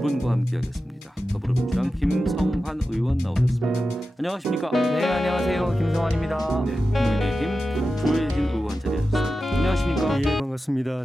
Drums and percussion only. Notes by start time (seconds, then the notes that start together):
0.08 closed hi-hat
0.20 closed hi-hat
0.47 closed hi-hat
0.63 closed hi-hat
0.74 closed hi-hat
1.01 closed hi-hat
1.17 closed hi-hat
1.29 closed hi-hat
1.56 closed hi-hat
1.72 closed hi-hat
1.83 closed hi-hat
2.10 closed hi-hat
2.38 closed hi-hat
2.65 closed hi-hat
2.81 closed hi-hat
2.92 closed hi-hat
3.19 closed hi-hat
3.35 closed hi-hat
3.47 closed hi-hat
3.74 closed hi-hat
3.90 closed hi-hat
4.02 closed hi-hat
4.29 closed hi-hat
4.45 closed hi-hat
4.56 closed hi-hat
4.84 closed hi-hat
5.00 closed hi-hat
5.11 open hi-hat
5.39 closed hi-hat
5.66 open hi-hat
5.94 cross-stick, closed hi-hat
6.10 kick, ride
6.38 snare
6.50 closed hi-hat
6.66 open hi-hat
6.77 open hi-hat
7.04 cross-stick, closed hi-hat
7.21 open hi-hat
7.32 open hi-hat
7.59 closed hi-hat
7.75 open hi-hat
7.86 open hi-hat
7.96 snare
8.05 snare
8.14 cross-stick, closed hi-hat
8.30 kick, ride
8.69 snare, closed hi-hat
8.85 kick, open hi-hat
8.97 open hi-hat
9.24 cross-stick, closed hi-hat
9.40 open hi-hat
9.52 open hi-hat
9.79 closed hi-hat
9.96 snare
10.07 open hi-hat
10.23 kick, ride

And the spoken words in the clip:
분과 함께하겠습니다. 더불어민주당 김성환 의원 나오셨습니다. 안녕하십니까? 네, 안녕하세요. 김성환입니다. 네, 국민의힘 조혜진 의원 자리하셨습니다. 안녕하십니까? 예, 반갑습니다.